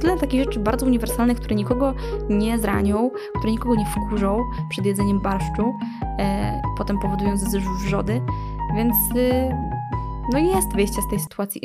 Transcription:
0.06 0.65 G#1 loud
0.06 0.35 B4 loud
0.37 0.46 A#4 medium
0.47 0.66 G#4 medium
0.68 1.51 G#1 loud
0.68 1.06 A#4 medium
1.09 1.67 B4 medium
1.50 1.69 B2 loud
1.70 2.69 G#1 loud
1.70 1.99 B4 medium
2.01 2.11 A#4 medium
2.12 2.31 G#4 medium
2.32 2.71 A#4 medium
2.73 2.93 D#2 loud
2.73 2.92 G4 medium
2.94 3.12 G#4 medium
3.14 3.33 G#4 medium
3.35 3.67 G#1 loud
3.35 4.38 A#2 medium
3.35 3.64 B5 loud
3.66 3.95 G1 loud
3.66 3.75 A#5 medium
3.76 4.56 D#3 medium
3.76 3.95 G#5 medium
3.96 4.56 G#1 loud
3.96 4.99 G#3 medium
3.96 4.35 A#5 medium
4.17 5.20 A#3 loud
4.38 4.96 B5 medium
4.58 5.39 D#3 medium
4.79 5.82 B2 medium
4.99 5.42 G#1 loud
4.99 6.02 G#2 loud
4.99 5.28 B5 loud
5.30 5.40 A#5 medium
5.40 5.60 B1 loud
5.40 6.22 D#3 medium
5.40 5.59 G#5 medium
5.61 6.63 G#3 medium
5.61 5.99 A#5 medium
5.81 6.64 A#3 loud
6.01 6.61 G#1 loud
6.01 6.21 G5 medium
6.23 6.64 D#3 medium
6.23 6.42 G#5 medium
6.42 6.63 B2 medium
6.42 6.62 G#5 medium
6.64 7.23 G#1 loud
6.64 7.67 G#2 loud
6.64 6.93 B5 loud
6.95 7.04 A#5 medium
7.04 7.86 D#3 medium
7.04 7.24 G#5 medium
7.25 8.09 G#1 loud
7.25 8.28 G#3 medium
7.25 7.64 A#5 medium
7.46 8.48 A#3 medium
7.66 8.24 B5 medium
7.87 8.68 D#3 loud
8.07 8.27 B2 loud
8.07 9.10 B2 medium
8.28 9.27 G#1 loud
8.28 9.31 G#2 loud
8.28 8.57 B5 loud
8.59 8.68 A#5 medium
8.69 9.50 D#3 medium
8.69 8.88 G#5 medium
8.89 9.92 G#3 medium
8.89 9.28 A#5 medium
9.11 9.93 A#3 loud
9.31 9.63 D#2 loud
9.31 9.50 G5 medium
9.51 9.92 D#3 medium
9.51 9.70 G#5 medium
9.61 9.71 A#1 loud
9.71 9.92 B2 medium
9.71 9.91 G#5 medium
9.92 10.25 G#1 loud
9.92 10.95 A#2 medium
9.92 10.21 B5 loud
10.23 10.52 G1 loud
10.23 10.33 A#5 medium
10.33 11.14 D#3 medium
10.33 10.53 G#5 medium
10.54 11.13 G#1 loud
10.54 11.27 G#3 medium
10.54 10.92 A#5 medium
10.74 11.27 A#3 medium
10.96 11.27 B5 medium
11.15 11.27 D#3 medium

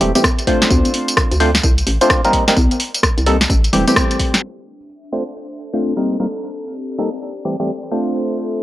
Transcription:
0.01 0.12 E1 medium
0.01 0.12 E3 medium
0.01 0.12 G3 medium
0.01 0.12 A3 medium
0.01 0.12 C4 medium
0.01 0.12 G4 medium
0.01 open hi-hat loud
0.15 0.26 E3 medium
0.15 0.26 G3 medium
0.15 0.26 A3 medium
0.15 0.26 C4 medium
0.15 0.26 G4 medium
0.15 closed hi-hat medium
0.15 tambourine medium
0.15 high conga medium
0.24 kick loud
0.24 cross-stick loud
0.24 tambourine medium
0.39 closed hi-hat medium
0.39 tambourine soft
0.47 1.38 A3 medium
0.47 1.38 C4 medium
0.47 1.38 D4 medium
0.47 1.38 F4 medium
0.47 1.38 C5 loud
0.47 kick medium
0.47 open hi-hat loud
0.62 snare medium
0.62 closed hi-hat medium
0.62 tambourine medium
0.70 0.82 D2 medium
0.70 kick loud
0.70 tambourine medium
0.70 high conga medium
0.85 closed hi-hat soft
0.85 tambourine soft
0.94 open hi-hat loud
1.08 closed hi-hat medium
1.08 tambourine medium
1.17 kick loud
1.17 cross-stick loud
1.17 tambourine medium
1.31 1.60 D2 medium
1.31 closed hi-hat soft
1.31 tambourine soft
1.40 1.51 A3 loud
1.40 1.51 C4 medium
1.40 1.51 D4 medium
1.40 1.51 F4 medium
1.40 1.51 C5 loud
1.40 open hi-hat loud
1.55 snare medium
1.55 closed hi-hat medium
1.55 tambourine medium
1.63 1.83 C2 loud
1.63 kick loud
1.63 tambourine soft
1.78 closed hi-hat medium
1.78 tambourine soft
1.87 1.98 A1 medium
1.87 open hi-hat loud
2.01 2.21 A3 medium
2.01 2.21 C4 medium
2.01 2.21 D4 medium
2.01 2.21 F4 medium
2.01 2.21 C5 loud
2.01 closed hi-hat medium
2.01 tambourine medium
2.10 kick loud
2.10 cross-stick loud
2.10 tambourine medium
2.25 2.45 G3 medium
2.25 2.45 A#3 medium
2.25 2.45 C4 medium
2.25 2.45 D#4 medium
2.25 2.45 A#4 loud
2.25 closed hi-hat medium
2.25 tambourine soft
2.33 kick medium
2.33 open hi-hat loud
2.48 2.54 G3 medium
2.48 2.54 A#3 medium
2.48 2.54 C4 medium
2.48 2.54 D#4 medium
2.48 2.54 A#4 loud
2.48 snare medium
2.48 closed hi-hat medium
2.48 tambourine medium
2.57 2.68 C2 loud
2.57 kick loud
2.57 tambourine soft
2.57 high conga medium
2.71 closed hi-hat soft
2.71 tambourine soft
2.80 open hi-hat loud
2.94 closed hi-hat medium
2.94 tambourine medium
3.03 kick loud
3.03 cross-stick loud
3.03 tambourine soft
3.18 3.46 C2 medium
3.18 closed hi-hat soft
3.18 tambourine soft
3.26 3.37 G3 medium
3.26 3.37 A#3 medium
3.26 3.37 C4 medium
3.26 3.37 D#4 medium
3.26 3.37 A4 loud
3.26 open hi-hat loud
3.41 snare medium
3.41 closed hi-hat medium
3.41 tambourine medium
3.50 3.69 A1 loud
3.50 kick loud
3.50 tambourine soft
3.64 closed hi-hat medium
3.64 tambourine soft
3.73 3.84 E1 medium
3.73 3.85 E3 medium
3.73 3.85 G3 medium
3.73 3.85 A3 medium
3.73 3.85 C4 medium
3.73 3.85 G4 loud
3.73 open hi-hat loud
3.87 4.42 E3 medium
3.87 4.42 G3 medium
3.87 4.42 A3 medium
3.87 4.42 C4 medium
3.87 4.42 G4 medium
3.87 closed hi-hat medium
3.87 tambourine medium
3.87 high conga medium
3.96 kick loud
3.96 cross-stick loud
3.96 tambourine medium
4.11 closed hi-hat medium
4.11 tambourine soft
4.19 kick medium
4.19 open hi-hat loud
4.34 snare medium
4.34 closed hi-hat medium
4.34 tambourine medium
4.43 6.52 D4 medium
4.43 tambourine soft
4.57 tambourine soft
4.63 6.05 E5 medium
4.80 tambourine medium
4.89 tambourine soft
5.04 tambourine soft
5.12 5.23 A3 loud
5.12 5.23 C4 medium
5.12 5.23 D4 medium
5.12 5.23 F4 medium
5.12 5.23 C5 loud
5.17 6.52 A4 medium
5.27 tambourine soft
5.36 tambourine soft
5.50 tambourine soft
5.73 5.93 A3 medium
5.73 5.93 C4 medium
5.73 5.93 D4 medium
5.73 5.93 F4 medium
5.73 5.93 C5 medium
5.73 tambourine medium
5.82 tambourine soft
5.97 6.16 G3 medium
5.97 6.16 A#3 medium
5.97 6.16 C4 medium
5.97 6.16 D#4 medium
5.97 6.17 A#4 medium
5.97 tambourine soft
6.06 7.61 C4 medium
6.20 6.26 G3 medium
6.20 6.26 A#3 medium
6.20 6.26 C4 medium
6.20 6.26 D#4 medium
6.20 6.26 A#4 loud
6.20 tambourine medium
6.29 tambourine soft
6.35 7.62 G4 medium
6.43 tambourine soft
6.51 7.61 D5 medium
6.67 tambourine medium
6.75 tambourine soft
6.90 tambourine soft
6.98 7.09 G3 medium
6.98 7.09 A#3 medium
6.98 7.09 C4 medium
6.98 7.09 D#4 medium
6.98 7.09 A4 medium
7.13 tambourine medium
7.22 8.62 A4 medium
7.22 tambourine soft
7.36 tambourine soft
7.45 7.56 E3 medium
7.45 7.56 G3 medium
7.45 7.56 A3 medium
7.45 7.56 C4 medium
7.45 7.56 G4 medium
7.60 7.71 E3 medium
7.60 7.71 G3 medium
7.60 7.71 A3 medium
7.60 7.71 C4 medium
7.60 7.71 G4 medium
7.60 tambourine medium
7.65 8.62 E5 medium
7.65 8.15 B5 medium
7.65 tambourine soft
7.83 tambourine soft
7.92 8.62 A3 medium
7.92 8.62 C4 medium
7.92 8.62 D4 medium
7.92 8.62 F4 medium
7.92 8.62 C5 loud
8.06 tambourine medium
8.15 8.62 D4 medium
8.15 tambourine soft
8.29 tambourine soft
8.53 tambourine medium

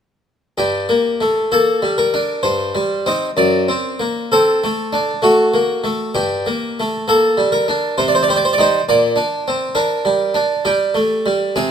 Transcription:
0.58 0.88 G2 soft
0.58 1.38 G4 medium
0.89 1.22 A#3 soft
1.21 1.52 A3 soft
1.52 1.84 A#3 soft
1.52 1.98 A4 medium
1.82 2.15 G3 soft
1.98 2.44 A#4 medium
2.14 2.44 D4 soft
2.43 2.74 G2 soft
2.43 3.37 C5 medium
2.75 3.08 G3 soft
3.06 3.29 C4 soft
3.06 3.29 D#4 soft
3.37 3.68 F#2 soft
3.37 4.32 D5 medium
3.69 4.02 C4 soft
4.00 4.32 A#3 soft
4.32 4.65 C4 soft
4.32 5.10 A4 medium
4.64 4.96 A3 soft
4.93 5.25 D4 soft
5.22 5.55 A3 soft
5.22 6.15 F#4 medium
5.54 5.85 A#3 soft
5.84 6.15 A3 soft
6.15 6.45 G2 soft
6.15 6.93 G4 medium
6.46 6.78 A#3 soft
6.80 7.09 A3 soft
7.08 7.39 A#3 soft
7.08 7.47 A4 medium
7.37 7.69 G3 soft
7.52 7.98 A#4 medium
7.68 7.98 D4 soft
7.98 8.27 C3 medium
7.98 8.06 C5 medium
8.08 8.15 D5 medium
8.15 8.22 C5 medium
8.23 8.30 D5 medium
8.29 8.57 G3 soft
8.29 8.37 C5 medium
8.36 8.44 D5 medium
8.45 8.53 C5 medium
8.53 8.61 D5 medium
8.58 8.79 G3 soft
8.58 8.79 D#4 soft
8.58 8.83 C5 medium
8.89 9.17 A#2 medium
8.89 9.64 D5 medium
9.16 9.48 D4 soft
9.48 9.77 C4 soft
9.75 10.07 D4 soft
9.75 10.52 A#4 medium
10.05 10.37 G3 soft
10.34 10.67 D4 soft
10.65 10.97 G3 soft
10.65 11.55 G4 medium
10.94 11.25 A3 soft
11.26 11.55 G3 soft
11.56 11.71 C3 medium
11.56 11.71 G#4 medium

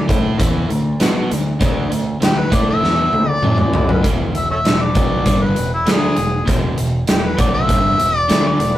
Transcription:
0.08 0.37 A2 medium
0.08 0.38 A3 medium
0.08 0.38 E4 medium
0.08 0.38 A4 medium
0.08 kick loud
0.08 closed hi-hat medium
0.38 0.68 E2 medium
0.38 0.68 E3 medium
0.38 0.68 B3 loud
0.38 0.68 E4 loud
0.38 kick loud
0.38 closed hi-hat medium
0.70 0.98 D2 medium
0.70 0.94 D3 medium
0.70 0.94 A3 medium
0.70 closed hi-hat medium
1.00 1.28 B2 medium
1.00 1.29 B3 medium
1.00 1.30 F#4 medium
1.00 1.30 B4 medium
1.00 snare medium
1.00 closed hi-hat medium
1.30 1.59 D2 medium
1.30 1.54 D3 medium
1.30 1.55 A3 medium
1.30 closed hi-hat medium
1.60 1.89 D2 medium
1.60 1.89 D3 medium
1.60 1.90 A3 loud
1.60 1.90 D4 loud
1.60 kick medium
1.60 closed hi-hat medium
1.90 2.20 D2 medium
1.90 2.15 D3 medium
1.90 2.15 A3 medium
1.90 closed hi-hat medium
2.21 2.50 D2 medium
2.21 2.45 D3 medium
2.21 2.46 A3 medium
2.21 2.40 G4 loud
2.21 snare loud
2.21 closed hi-hat medium
2.39 2.57 B4 medium
2.51 2.80 A2 medium
2.51 2.81 A3 medium
2.51 2.81 E4 medium
2.51 2.82 A4 medium
2.51 kick loud
2.51 closed hi-hat medium
2.55 2.68 D5 medium
2.70 3.30 E5 medium
2.81 3.11 E2 medium
2.81 3.11 E3 medium
2.81 3.12 B3 medium
2.81 3.12 E4 loud
2.81 snare medium
3.12 3.41 D2 medium
3.12 3.37 D3 medium
3.12 3.37 A3 medium
3.12 high tom medium
3.30 3.57 D5 medium
3.42 4.00 F#2 medium
3.42 4.03 F#3 medium
3.42 4.03 C#4 medium
3.42 4.03 F#4 medium
3.42 mid tom medium
3.58 3.93 D5 medium
3.58 mid tom medium
3.74 floor tom loud
3.89 4.04 B4 medium
3.89 floor tom medium
4.03 4.32 E1 medium
4.03 4.33 E2 medium
4.03 4.33 B2 loud
4.03 4.34 E3 loud
4.03 kick loud
4.03 closed hi-hat medium
4.34 4.63 E1 medium
4.34 4.59 E2 medium
4.34 4.59 B2 medium
4.34 4.49 E5 medium
4.34 closed hi-hat medium
4.51 4.57 A4 medium
4.51 4.59 C#5 medium
4.51 4.83 E5 medium
4.65 4.93 E1 medium
4.65 4.89 E2 medium
4.65 4.89 B2 medium
4.65 snare loud
4.65 closed hi-hat medium
4.82 5.45 D5 medium
4.94 5.24 B1 medium
4.94 5.24 B2 medium
4.94 5.24 F#3 medium
4.94 5.25 B3 loud
4.94 kick loud
4.94 closed hi-hat medium
5.25 5.54 G1 medium
5.25 5.55 G2 medium
5.25 5.55 D3 loud
5.25 5.55 G3 medium
5.25 kick medium
5.25 closed hi-hat medium
5.43 5.71 B4 medium
5.56 5.85 E1 medium
5.56 5.80 E2 medium
5.56 5.80 B2 medium
5.56 closed hi-hat medium
5.74 5.87 E4 medium
5.87 6.16 D2 medium
5.87 6.16 D3 medium
5.87 6.16 A3 loud
5.87 6.16 D4 medium
5.87 snare loud
5.87 closed hi-hat medium
5.91 6.48 G#4 loud
6.16 6.46 E1 medium
6.16 6.41 E2 medium
6.16 6.41 B2 medium
6.16 closed hi-hat medium
6.46 6.76 E1 medium
6.46 6.76 E2 medium
6.46 6.76 B2 medium
6.46 6.77 E3 loud
6.46 kick medium
6.46 closed hi-hat medium
6.77 7.06 E1 medium
6.77 7.02 E2 medium
6.77 7.02 B2 medium
6.77 closed hi-hat medium
7.07 7.36 E1 medium
7.07 7.32 E2 medium
7.07 7.33 B2 medium
7.07 7.26 G4 medium
7.07 snare loud
7.07 closed hi-hat medium
7.25 7.38 B4 medium
7.38 7.67 B1 medium
7.38 7.68 B2 medium
7.38 7.68 F#3 medium
7.38 7.68 B3 loud
7.38 7.54 D5 medium
7.38 kick loud
7.38 closed hi-hat medium
7.54 8.17 E5 loud
7.68 7.97 G1 loud
7.68 7.98 G2 medium
7.68 7.98 D3 loud
7.68 7.98 G3 loud
7.68 kick medium
7.68 closed hi-hat medium
7.99 8.27 E1 medium
7.99 8.23 E2 medium
7.99 8.23 B2 medium
7.99 closed hi-hat medium
8.17 8.47 D5 loud
8.28 8.58 D2 medium
8.28 8.58 D3 medium
8.28 8.59 A3 medium
8.28 8.59 D4 loud
8.28 snare loud
8.28 closed hi-hat medium
8.47 8.77 D5 medium
8.59 8.77 E1 medium
8.59 8.77 E2 medium
8.59 8.77 B2 medium
8.59 closed hi-hat medium

